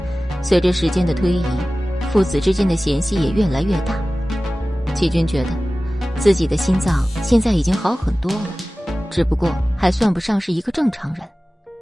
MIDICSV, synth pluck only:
0, 0, Header, 1, 2, 480
1, 0, Start_track
1, 0, Tempo, 571429
1, 18, Time_signature, 4, 2, 24, 8
1, 8453, End_track
2, 0, Start_track
2, 0, Title_t, "Synth pluck"
2, 0, Program_c, 0, 84
2, 250, Note_on_c, 0, 50, 85
2, 258, Note_on_c, 0, 59, 77
2, 265, Note_on_c, 0, 61, 94
2, 350, Note_off_c, 0, 50, 0
2, 354, Note_off_c, 0, 59, 0
2, 358, Note_off_c, 0, 61, 0
2, 729, Note_on_c, 0, 50, 83
2, 737, Note_on_c, 0, 59, 73
2, 745, Note_on_c, 0, 61, 94
2, 829, Note_off_c, 0, 50, 0
2, 833, Note_off_c, 0, 59, 0
2, 838, Note_off_c, 0, 61, 0
2, 1209, Note_on_c, 0, 59, 81
2, 1224, Note_on_c, 0, 61, 91
2, 1261, Note_off_c, 0, 59, 0
2, 1269, Note_off_c, 0, 61, 0
2, 1329, Note_on_c, 0, 50, 74
2, 1337, Note_on_c, 0, 59, 70
2, 1345, Note_on_c, 0, 61, 86
2, 1430, Note_off_c, 0, 50, 0
2, 1434, Note_off_c, 0, 59, 0
2, 1438, Note_off_c, 0, 61, 0
2, 1688, Note_on_c, 0, 59, 85
2, 1704, Note_on_c, 0, 61, 97
2, 1741, Note_off_c, 0, 59, 0
2, 1749, Note_off_c, 0, 61, 0
2, 1810, Note_on_c, 0, 50, 77
2, 1817, Note_on_c, 0, 59, 71
2, 1825, Note_on_c, 0, 61, 89
2, 1910, Note_off_c, 0, 50, 0
2, 1914, Note_off_c, 0, 59, 0
2, 1918, Note_off_c, 0, 61, 0
2, 2170, Note_on_c, 0, 52, 86
2, 2177, Note_on_c, 0, 57, 78
2, 2185, Note_on_c, 0, 61, 95
2, 2270, Note_off_c, 0, 52, 0
2, 2274, Note_off_c, 0, 57, 0
2, 2278, Note_off_c, 0, 61, 0
2, 2650, Note_on_c, 0, 52, 83
2, 2657, Note_on_c, 0, 57, 78
2, 2665, Note_on_c, 0, 61, 89
2, 2750, Note_off_c, 0, 52, 0
2, 2754, Note_off_c, 0, 57, 0
2, 2758, Note_off_c, 0, 61, 0
2, 3130, Note_on_c, 0, 57, 85
2, 3145, Note_on_c, 0, 61, 90
2, 3182, Note_off_c, 0, 57, 0
2, 3190, Note_off_c, 0, 61, 0
2, 3249, Note_on_c, 0, 52, 79
2, 3257, Note_on_c, 0, 57, 71
2, 3264, Note_on_c, 0, 61, 84
2, 3350, Note_off_c, 0, 52, 0
2, 3354, Note_off_c, 0, 57, 0
2, 3357, Note_off_c, 0, 61, 0
2, 3610, Note_on_c, 0, 57, 90
2, 3626, Note_on_c, 0, 61, 98
2, 3662, Note_off_c, 0, 57, 0
2, 3670, Note_off_c, 0, 61, 0
2, 3729, Note_on_c, 0, 52, 83
2, 3737, Note_on_c, 0, 57, 72
2, 3745, Note_on_c, 0, 61, 88
2, 3830, Note_off_c, 0, 52, 0
2, 3834, Note_off_c, 0, 57, 0
2, 3838, Note_off_c, 0, 61, 0
2, 4090, Note_on_c, 0, 50, 85
2, 4098, Note_on_c, 0, 59, 80
2, 4106, Note_on_c, 0, 61, 95
2, 4190, Note_off_c, 0, 50, 0
2, 4194, Note_off_c, 0, 59, 0
2, 4198, Note_off_c, 0, 61, 0
2, 4570, Note_on_c, 0, 50, 83
2, 4578, Note_on_c, 0, 59, 75
2, 4586, Note_on_c, 0, 61, 88
2, 4670, Note_off_c, 0, 50, 0
2, 4674, Note_off_c, 0, 59, 0
2, 4678, Note_off_c, 0, 61, 0
2, 5050, Note_on_c, 0, 59, 87
2, 5066, Note_on_c, 0, 61, 95
2, 5102, Note_off_c, 0, 59, 0
2, 5110, Note_off_c, 0, 61, 0
2, 5170, Note_on_c, 0, 50, 78
2, 5178, Note_on_c, 0, 59, 70
2, 5186, Note_on_c, 0, 61, 87
2, 5270, Note_off_c, 0, 50, 0
2, 5274, Note_off_c, 0, 59, 0
2, 5278, Note_off_c, 0, 61, 0
2, 5531, Note_on_c, 0, 59, 86
2, 5546, Note_on_c, 0, 61, 99
2, 5582, Note_off_c, 0, 59, 0
2, 5590, Note_off_c, 0, 61, 0
2, 5650, Note_on_c, 0, 50, 81
2, 5658, Note_on_c, 0, 59, 71
2, 5666, Note_on_c, 0, 61, 89
2, 5750, Note_off_c, 0, 50, 0
2, 5754, Note_off_c, 0, 59, 0
2, 5758, Note_off_c, 0, 61, 0
2, 6010, Note_on_c, 0, 52, 86
2, 6018, Note_on_c, 0, 57, 78
2, 6025, Note_on_c, 0, 61, 94
2, 6110, Note_off_c, 0, 52, 0
2, 6114, Note_off_c, 0, 57, 0
2, 6118, Note_off_c, 0, 61, 0
2, 6490, Note_on_c, 0, 52, 88
2, 6498, Note_on_c, 0, 57, 78
2, 6506, Note_on_c, 0, 61, 95
2, 6590, Note_off_c, 0, 52, 0
2, 6594, Note_off_c, 0, 57, 0
2, 6598, Note_off_c, 0, 61, 0
2, 6970, Note_on_c, 0, 52, 89
2, 6978, Note_on_c, 0, 57, 78
2, 6986, Note_on_c, 0, 61, 99
2, 7070, Note_off_c, 0, 52, 0
2, 7074, Note_off_c, 0, 57, 0
2, 7078, Note_off_c, 0, 61, 0
2, 7451, Note_on_c, 0, 52, 89
2, 7459, Note_on_c, 0, 57, 82
2, 7466, Note_on_c, 0, 61, 98
2, 7550, Note_off_c, 0, 52, 0
2, 7554, Note_off_c, 0, 57, 0
2, 7558, Note_off_c, 0, 61, 0
2, 7930, Note_on_c, 0, 50, 86
2, 7937, Note_on_c, 0, 59, 78
2, 7945, Note_on_c, 0, 61, 94
2, 8030, Note_off_c, 0, 50, 0
2, 8034, Note_off_c, 0, 59, 0
2, 8038, Note_off_c, 0, 61, 0
2, 8411, Note_on_c, 0, 50, 88
2, 8419, Note_on_c, 0, 59, 79
2, 8426, Note_on_c, 0, 61, 92
2, 8453, Note_off_c, 0, 50, 0
2, 8453, Note_off_c, 0, 59, 0
2, 8453, Note_off_c, 0, 61, 0
2, 8453, End_track
0, 0, End_of_file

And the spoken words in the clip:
随着时间的推移，父子之间的嫌隙也越来越大。齐军觉得，自己的心脏现在已经好很多了，只不过还算不上是一个正常人。